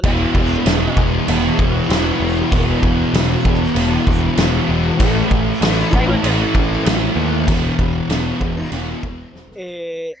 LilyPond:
<<
  \new Staff \with { instrumentName = "Distorted electric guitar" } { \clef bass \time 4/4 \key a \major \tempo 4 = 97 <e, b, e>4 <e, b, e>8 <b, e>8 <e, b, e>4 <e, b, e>4 | <e, b, e>4 <e, b, e>8 <b, e>8 <e, b, e>4 <e, b, e>4 | <a, e a>4 <a, e a>8 <e a>8 <a, e a>4 <a, e a>4 | <e, b, e>4 <e, b, e>8 <b, e>8 <e, b, e>4 <e, b, e>4 | }
  \new Staff \with { instrumentName = "Picked electric bass" } { \clef bass \time 4/4 \key a \major e,,8 e,,8 e,,8 e,,8 e,,8 e,,8 e,,8 e,,8 | e,,8 e,,8 e,,8 e,,8 e,,8 e,,8 e,,8 e,,8 | a,,8 a,,8 a,,8 a,,8 a,,8 a,,8 a,,8 dis,8 | e,,8 e,,8 e,,8 e,,8 e,,8 e,,8 e,,8 e,,8 | }
  \new DrumStaff \with { instrumentName = "Drums" } \drummode { \time 4/4 <cymc bd>8 bd8 <cymc sn>8 bd8 cymc8 bd8 <cymc sn>4 | <cymc bd>8 bd8 <cymc sn>8 bd8 cymc8 bd8 <cymc sn>4 | <cymc bd>8 bd8 <cymc sn>8 bd8 cymc8 bd8 <cymc sn>4 | <cymc bd>8 bd8 <cymc sn>8 bd8 cymc8 bd8 sn16 sn16 sn16 sn16 | }
>>